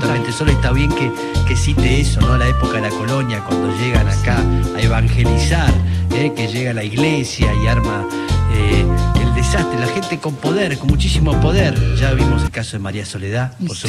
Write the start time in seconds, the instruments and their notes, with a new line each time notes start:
Already playing: melodica A#4
0.03 clean electric guitar D4 F4 A#4, upright piano D4 F4 A#4, closed hi-hat, cabasa
0.30 muted clean electric guitar stroke, closed hi-hat, cabasa
0.47 fingered electric bass A#1, kick, cross-stick, closed hi-hat, cabasa
0.74 cabasa
0.90 clean electric guitar D4 F4 A#4, upright piano D4 F4 A#4, closed hi-hat, cabasa
1.16 upright piano D4 F4 A#4, closed hi-hat, cabasa
1.34 fingered electric bass F1, closed hi-hat, cabasa
1.61 cabasa
1.77 fingered electric bass A1, upright piano C4 F4 A4, clean electric guitar C4 F4 A4, closed hi-hat, cabasa
2.03 closed hi-hat, cabasa
2.21 fingered electric bass C2, melodica D5, kick, cross-stick, closed hi-hat, cabasa
2.47 cabasa
2.63 clean electric guitar C4 F4 A4, upright piano C4 F4 A4, closed hi-hat, cabasa
2.80 melodica C5
2.90 clean electric guitar C4 F4 A4, closed hi-hat, cabasa
3.08 melodica A4, closed hi-hat, cabasa
3.34 cabasa
3.38 melodica G4
3.51 clean electric guitar C4 F4 A4, upright piano C4 F4 A4, closed hi-hat, cabasa
3.67 melodica A4
3.77 muted clean electric guitar stroke, closed hi-hat, cabasa
3.95 fingered electric bass G1, kick, cross-stick, closed hi-hat, cabasa
4.21 cabasa
4.37 fingered electric bass A1, upright piano C4 F4 A4, clean electric guitar C4 F4 A4, closed hi-hat, cabasa
4.63 upright piano C4 F4 A4, closed hi-hat, cabasa
4.81 fingered electric bass A#1, closed hi-hat, cabasa
5.07 cabasa
5.24 fingered electric bass D2, clean electric guitar D4 F4 A#4, upright piano D4 F4 A#4, closed hi-hat, cabasa
5.50 closed hi-hat, cabasa
5.67 fingered electric bass F2, kick, cross-stick, closed hi-hat, cabasa
5.94 cabasa
6.10 clean electric guitar D4 F4 A#4, upright piano D4 F4 A#4, closed hi-hat, cabasa
6.37 clean electric guitar D4 F4 A#4, closed hi-hat, cabasa
6.55 closed hi-hat, cabasa
6.81 cabasa
6.98 clean electric guitar D4 F4 A#4, upright piano D4 F4 A#4, closed hi-hat, cabasa
7.24 muted clean electric guitar stroke, closed hi-hat, cabasa
7.42 fingered electric bass A#1, melodica C5, kick, cross-stick, closed hi-hat, cabasa
7.68 cabasa
7.84 clean electric guitar D4 F4 A#4, upright piano D4 F4 A#4, closed hi-hat, cabasa
8.02 melodica A#4
8.10 upright piano D4 F4 A#4, closed hi-hat, cabasa
8.28 fingered electric bass F1, melodica A4, closed hi-hat, cabasa
8.54 cabasa
8.59 melodica G4
8.71 fingered electric bass A1, upright piano C4 F4 A4, clean electric guitar F4 A4 C5, closed hi-hat, cabasa
8.88 melodica F4
8.97 closed hi-hat, cabasa
9.15 fingered electric bass C2, kick, cross-stick, closed hi-hat, cabasa
9.41 cabasa
9.58 upright piano C4 F4 A4, clean electric guitar F4 A4 C5, closed hi-hat, cabasa
9.85 clean electric guitar F4 A4 C5, closed hi-hat, cabasa
10.02 closed hi-hat, cabasa
10.28 cabasa
10.45 upright piano C4 E4 G4, clean electric guitar E4 G4 C5, closed hi-hat, cabasa
10.71 muted clean electric guitar stroke, closed hi-hat, cabasa
10.89 fingered electric bass C2, kick, high tom, cabasa
11.15 mid tom, cabasa
11.31 fingered electric bass A1, upright piano C4 E4 G4, clean electric guitar E4 G4 C5, mid tom, cabasa
11.57 upright piano C4 E4 G4, floor tom, cabasa
11.76 fingered electric bass A#1, crash, cabasa
12.02 cabasa
12.19 fingered electric bass D2, upright piano D4 F4 A#4, clean electric guitar D4 F4 A#4, melodica A#4, closed hi-hat, cabasa
12.44 cabasa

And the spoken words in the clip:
totalmente solos. Y está bien que, que cite eso, ¿no? La época de la colonia, cuando llegan acá a evangelizar, ¿eh? que llega la iglesia y arma eh, el desastre. La gente con poder, con muchísimo poder. Ya vimos el caso de María Soledad, por Sí.